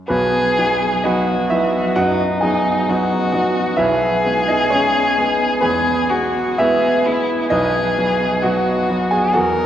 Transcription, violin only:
0.08 1.07 G#4 medium
1.05 1.99 F#4 medium
1.97 2.90 D#4 medium
2.89 3.80 F#4 medium
3.79 5.61 G#4 medium
5.62 6.12 G#4 medium
6.10 6.60 F#4 medium
6.59 7.08 G#4 medium
7.06 7.50 E4 medium
7.51 8.45 G#4 medium
8.43 9.37 F#4 medium
9.35 9.66 A#4 medium

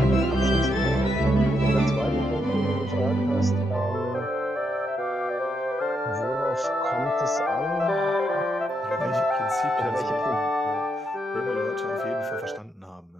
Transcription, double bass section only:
0.00 0.28 C2 medium
0.33 0.69 C2 medium
0.74 1.11 C2 medium
1.16 1.52 C#2 medium
1.57 1.94 C#2 medium
1.99 2.37 D2 medium
2.43 2.81 G2 medium
2.87 3.25 G2 soft
3.30 3.68 G2 medium

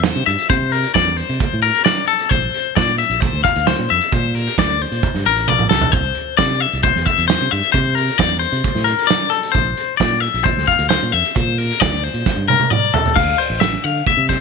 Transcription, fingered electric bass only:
0.00 0.10 E2 medium
0.16 0.24 C3 medium
0.27 0.35 G2 medium
0.50 0.84 C3 medium
0.95 1.21 E2 medium
1.29 1.38 C3 medium
1.53 1.70 A2 medium
2.31 2.48 A#1 medium
2.77 3.03 A#2 medium
3.10 3.27 A#1 medium
3.33 3.41 D2 medium
3.56 3.73 D2 medium
3.79 3.87 A#2 medium
3.91 3.99 F2 medium
4.13 4.47 A#2 medium
4.58 4.84 D2 medium
4.92 5.00 A#2 medium
5.15 5.23 G2 medium
5.26 5.46 A1 medium
5.50 5.69 A#1 medium
5.72 5.91 C2 medium
5.93 6.11 C2 medium
6.39 6.65 C3 medium
6.73 6.90 C2 medium
6.97 7.04 E2 medium
7.18 7.35 E2 medium
7.41 7.49 C3 medium
7.52 7.61 G2 medium
7.75 8.09 C3 medium
8.19 8.45 E2 medium
8.52 8.61 C3 medium
8.75 8.93 A2 medium
9.55 9.72 A#1 medium
10.01 10.26 A#2 medium
10.34 10.51 A#1 medium
10.57 10.65 D2 medium
10.79 10.96 D2 medium
11.03 11.11 A#2 medium
11.13 11.22 F2 medium
11.37 11.71 A#2 medium
11.82 12.07 D2 medium
12.14 12.23 A#2 medium
12.36 12.54 G2 medium
13.16 13.33 D2 medium
13.50 13.76 A1 medium
13.84 14.01 D3 medium
14.17 14.40 C3 medium

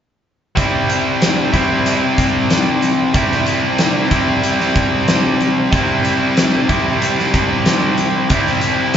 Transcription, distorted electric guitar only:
0.55 1.56 C3 medium
0.55 1.55 G3 medium
0.55 1.54 C4 medium
0.55 1.52 E4 medium
1.53 3.13 C3 medium
1.53 3.14 G3 medium
1.53 3.16 C4 medium
1.53 3.17 E4 medium
3.14 4.14 C3 medium
3.14 4.13 G3 medium
3.14 4.11 C4 medium
3.14 4.10 E4 medium
4.11 5.71 C3 soft
4.11 5.72 G3 medium
4.11 5.74 C4 medium
4.11 5.74 E4 medium
5.71 6.67 C3 medium
5.71 6.71 G3 medium
5.71 6.68 C4 medium
5.71 6.68 E4 medium
6.69 8.29 C3 medium
6.69 8.31 G3 medium
6.69 8.29 C4 medium
6.69 8.28 E4 medium
8.30 8.97 C3 medium
8.30 8.97 G3 medium
8.30 8.97 C4 medium
8.30 8.97 E4 medium

